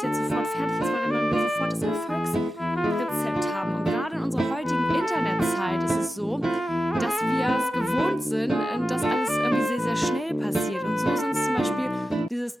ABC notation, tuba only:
X:1
M:2/4
L:1/8
Q:1/4=117
K:none
V:1 name="Tuba" clef=bass
D,,2 A,,,2 | D,,2 A,,,2 | E,,2 E,,2 | D,,2 A,,,2 |
A,,,2 E,,2 | A,,,2 E,,2 | A,,,2 E,,2 | A,,,2 E,, D,, |
D,,2 A,,,2 | D,,2 A,,,2 | D,,2 A,,,2 | D,, C,, B,,, A,,, |]